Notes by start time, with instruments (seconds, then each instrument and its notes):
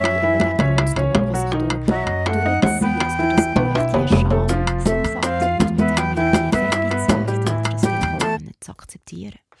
Already playing: upright bass F#2, upright piano C#4 C#5, flute E5
0.03 high bongo, high conga, high timbale
0.22 upright piano E3 E4, high bongo, high conga
0.40 high bongo, high conga, high timbale
0.58 upright bass C#2, upright piano C#4 C#5, high conga, high timbale
0.78 upright piano E4 E5, high bongo, high conga, high timbale
0.96 upright bass C#2, upright piano C#4 C#5, high bongo, high conga, high timbale
1.15 upright bass B1, high bongo, low bongo, high conga, high timbale, low timbale
1.34 upright piano F#3 F#4, high bongo, high conga
1.52 upright piano D#3 D#4, high bongo, high conga
1.70 high conga, high timbale
1.88 upright piano F#3 F#4, flute D#5, high bongo, high conga
1.96 flute E5
2.04 upright bass F#2, flute D#5, high timbale
2.26 upright piano A3 A4, flute F#5, high bongo, high conga, high timbale
2.44 upright piano D#4 D#5, high conga
2.62 upright bass E2, flute F#5, high bongo, low bongo, high conga, high timbale, low timbale
2.81 upright piano B3 B4, flute G5, high conga
3.00 high bongo, high conga, high timbale
3.19 upright piano E3 E4, high bongo, high conga
3.38 high bongo, high conga, high timbale
3.55 upright bass B1, upright piano B3 B4, high conga, high timbale
3.75 upright piano E4 E5, high bongo, high conga, high timbale
3.92 upright bass F#1, upright piano B3 B4, high bongo, high conga, low timbale
4.10 upright bass F1, high bongo, low bongo, high conga, low timbale
4.30 upright piano A3 A4, high bongo, high conga, low timbale
4.48 upright piano F3 F4, high bongo, high conga, maracas
4.66 high conga, high timbale, maracas
4.86 upright piano A3 A4, flute E5, high bongo, high conga, maracas
5.04 upright bass F2, high timbale, maracas
5.22 upright piano C4 C5, flute F5, high bongo, high conga, high timbale, maracas
5.40 upright piano F4 F5, high conga, maracas
5.60 upright bass E2, flute F5, high bongo, low bongo, high conga, high timbale, maracas
5.78 upright piano B3 B4, flute E5, high conga, maracas
5.97 flute G5, high bongo, high conga, high timbale, maracas
6.16 upright piano E3 E4, flute G5, high bongo, high conga, maracas
6.33 high bongo, high conga, high timbale, maracas
6.52 upright bass G2, upright piano B3 B4, flute E5, high conga, high timbale, maracas
6.71 upright piano E4 E5, high bongo, high conga, high timbale, maracas
6.89 upright piano B3 B4, high bongo, high conga, high timbale, maracas
7.08 upright bass A2, high bongo, low bongo, high conga, high timbale, low timbale, maracas
7.28 upright piano G3 G4, high bongo, high conga, maracas
7.46 upright piano E3 E4, high bongo, high conga, maracas
7.64 high conga, high timbale, maracas
7.83 upright piano G3 G4, flute G5, high bongo, high conga, maracas
8.01 upright bass E2, high timbale, maracas
8.20 upright piano A3 A4, flute A5, high bongo, high conga, high timbale, maracas